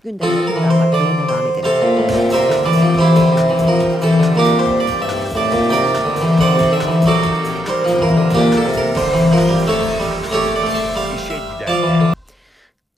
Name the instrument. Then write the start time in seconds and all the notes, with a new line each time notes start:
harpsichord
0.22 F3 C4 F4 A4
0.47 A#4
0.56 E3
0.70 C5
0.92 D3 D5
1.29 C5
1.63 C3 A4 C5 F5
1.81 A#2
1.97 A2
2.14 A#2
2.31 C3 A#4 C5 E5
2.49 D3
2.65 E3 D5
2.81 F3
2.98 E3 E4 G4 C5
3.16 D3
3.32 C3
3.50 E3
3.67 F3 A#4
4.02 E3 A4
4.19 D3
4.36 A#2 D4 G4 A#4
4.59 C5
4.80 D5
5.01 G2 E5
5.35 A2 D5
5.52 A#2
5.70 C3 A#4 D5 G5
6.05 D3
6.21 E3
6.39 D3 C5 D5 F#5
6.55 C3
6.72 D3 E5
6.87 E3
7.06 F#3 F#4 A4 D5
7.67 G3 C5
7.84 F3
8.01 E3 A#4
8.17 D3
8.34 A#2 A#3 D4 G4
8.57 A4
8.66 C3
8.77 A#4
8.96 D3 C5
9.13 E3
9.32 F3 A#4
9.49 G3
9.67 A3 A4 C#5 E5
10.00 G3
10.31 A3 G4 A4 C#5
10.56 D5
10.63 A3
10.75 E5
10.96 G3 F5
11.30 E5
11.67 F3 D5 F5 A5
11.83 E3
12.01 D3